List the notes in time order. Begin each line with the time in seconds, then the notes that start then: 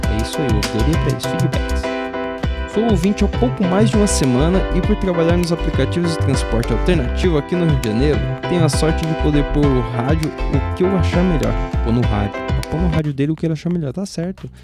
0.03 C2 C4 E4 G4 B4, kick, closed hi-hat
0.19 closed hi-hat
0.33 C4 E4 G4 B4, muted clean electric guitar stroke, closed hi-hat
0.49 C3 C4 E4 B4, kick, closed hi-hat
0.63 C4 E4 G4 B4, muted clean electric guitar stroke, snare, clap, closed hi-hat
0.79 C2 C4 E4 B4, closed hi-hat
0.93 C3 C4 E4 G4 B4 C5, kick, closed hi-hat
1.09 muted clean electric guitar stroke, closed hi-hat
1.23 C3 C4 E4 G4 B4, closed hi-hat
1.39 C3, muted clean electric guitar stroke, closed hi-hat
1.53 C4 E4 G4 B4, kick, closed hi-hat
1.69 C2, muted clean electric guitar stroke, closed hi-hat
1.83 C4 E4 G4 B4
2.13 C4 E4 G4 B4
2.43 C2 C4 E4 G4 B4, kick
2.73 C4 E4 G4 B4, muted clean electric guitar stroke
2.89 C3 C4 E4 B4, kick
3.03 C4 E4 G4 B4, finger snap, muted clean electric guitar stroke
3.19 C2, muted clean electric guitar stroke
3.33 C3 C4 E4 G4 A4 B4, kick
3.49 muted clean electric guitar stroke
3.63 C3 C4 E4 G4 B4
3.79 C3, muted clean electric guitar stroke
3.93 C4 E4 G4 B4, muted clean electric guitar stroke, kick
4.09 C2 C4 E4 B4
4.23 C4 E4 G4 B4, finger snap, muted clean electric guitar stroke
4.39 C2 C4 E4 B4
4.53 G1 D4 F4 G4 B4
4.69 F#1, muted clean electric guitar stroke
4.83 G1 D4 F4 B4, kick
5.13 D4 F4 G4 B4, muted clean electric guitar stroke
5.29 G2 D4 F4 B4, kick
5.43 D4 F4 G4 B4, finger snap, muted clean electric guitar stroke
5.59 G1 D4 F4 B4
5.73 G2 D4 F4 G4 B4, kick
5.89 muted clean electric guitar stroke
6.03 G2 D4 F4 G4 B4, muted clean electric guitar stroke
6.19 G2, muted clean electric guitar stroke
6.34 D4 F4 G4 B4, kick
6.49 G1, muted clean electric guitar stroke
6.63 G1 D4 F4 G4 A4, finger snap, muted clean electric guitar stroke
6.79 muted clean electric guitar stroke
6.93 C2 C4 E4 G4 B4, kick
7.09 muted clean electric guitar stroke
7.23 E4 G4 B4, kick
7.53 C4 E4 G4 B4, muted clean electric guitar stroke
7.69 C3 E4 G4 B4, kick
7.83 C4 E4 G4 B4, finger snap, muted clean electric guitar stroke
7.99 C2, muted clean electric guitar stroke
8.13 C3 C4 E4 G4 B4, kick
8.29 muted clean electric guitar stroke
8.43 C3 C4 E4 G4 B4
8.59 C3, muted clean electric guitar stroke
8.73 C4 E4 G4 B4, muted clean electric guitar stroke, kick
8.89 C2 E4 G4 B4
9.03 C4 E4 G4 B4, finger snap, muted clean electric guitar stroke
9.19 C2 E4 G4 B4
9.33 D#1 C4 E4 G4 B4
9.49 E1, muted clean electric guitar stroke
9.63 F1 C4 E4 F4 A4 C5, kick
9.93 C4 E4 F4 A4, muted clean electric guitar stroke
10.08 F2 E4 A4 C5, kick
10.23 C4 E4 F4 G4, finger snap, muted clean electric guitar stroke
10.39 F1 E4 A4 C5
10.53 F2 C4 E4 F4 A4 C5, kick
10.69 muted clean electric guitar stroke
10.83 F2 C4 E4 F4 A4
10.99 F2, muted clean electric guitar stroke
11.12 C4 E4 F4 A4 B4 C5, kick
11.29 F1, muted clean electric guitar stroke
11.43 F1 C4 E4 F4 A4, finger snap, muted clean electric guitar stroke
11.58 muted clean electric guitar stroke
11.73 B1 C4 E4 F4 A4, kick
11.89 muted clean electric guitar stroke
12.03 C2 C4 E4 G4 B4, kick
12.33 C4 E4 G4 C5, muted clean electric guitar stroke
12.48 C3 C4 E4 B4, kick
12.63 C4 E4 G4 B4, finger snap, muted clean electric guitar stroke
12.79 C2, muted clean electric guitar stroke
12.93 C3 C4 E4 G4 B4 C5, kick